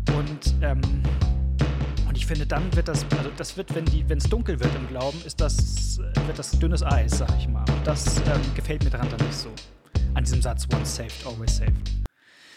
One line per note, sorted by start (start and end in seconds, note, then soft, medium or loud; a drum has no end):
0.00 0.24 G1 medium
0.07 snare loud
0.07 closed hi-hat medium
0.27 closed hi-hat soft
0.45 0.79 C2 medium
0.45 closed hi-hat medium
0.83 1.17 C2 loud
0.83 kick loud
0.83 closed hi-hat medium
1.05 snare soft
1.21 1.94 C2 loud
1.21 kick loud
1.21 closed hi-hat medium
1.59 snare loud
1.59 closed hi-hat medium
1.81 snare soft
1.97 3.65 G1 medium
1.97 closed hi-hat medium
2.35 closed hi-hat medium
2.56 snare soft
2.72 kick medium
2.72 closed hi-hat medium
2.94 snare medium
3.10 snare loud
3.10 closed hi-hat medium
3.49 closed hi-hat medium
3.70 snare soft
3.86 5.35 C2 loud
3.86 kick loud
3.86 closed hi-hat medium
4.25 kick medium
4.25 closed hi-hat medium
4.63 snare loud
4.63 closed hi-hat medium
5.01 open hi-hat medium
5.21 closed hi-hat soft
5.39 6.31 G1 medium
5.39 closed hi-hat medium
5.59 kick medium
5.77 closed hi-hat medium
6.15 snare loud
6.15 closed hi-hat medium
6.35 closed hi-hat soft
6.53 6.87 C2 medium
6.53 closed hi-hat medium
6.91 7.25 C2 loud
6.91 kick loud
6.91 closed hi-hat medium
7.12 snare medium
7.28 8.01 C2 loud
7.28 kick loud
7.28 closed hi-hat medium
7.67 snare loud
7.67 closed hi-hat medium
7.88 snare medium
8.05 9.73 G1 medium
8.05 snare medium
8.05 closed hi-hat medium
8.15 snare medium
8.15 closed hi-hat medium
8.25 snare medium
8.25 closed hi-hat medium
8.34 snare medium
8.34 closed hi-hat medium
8.43 closed hi-hat medium
8.81 kick loud
8.81 closed hi-hat medium
9.03 snare medium
9.19 snare loud
9.19 closed hi-hat medium
9.57 closed hi-hat medium
9.95 11.43 C2 loud
9.95 kick loud
9.95 closed hi-hat medium
10.33 kick loud
10.33 closed hi-hat medium
10.71 snare loud
10.71 closed hi-hat medium
11.09 open hi-hat medium
11.30 closed hi-hat soft
11.47 12.06 G1 medium
11.47 closed hi-hat medium
11.67 kick medium
11.86 closed hi-hat medium